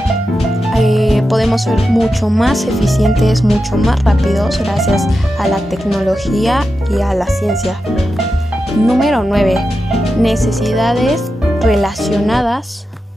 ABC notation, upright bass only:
X:1
M:3/4
L:1/8
Q:"Swing" 1/4=174
K:Ebmix
V:1 name="Upright bass" clef=bass
G,,2 =A,,2 =B,,2 | C,2 =A,,2 (3G,, =E,, C,, | _G,,2 _F,, z C,,2 | =B,,,2 ^G,,,2 ^C,,2 |
E,,2 F,,2 G,,2 | [K:Eb] E,,6 | _D,,4- D,, z | _G,,4 F,,2 |
E,,6 | A,,,6 | B,,,6 | E,,4- E,, B,, |]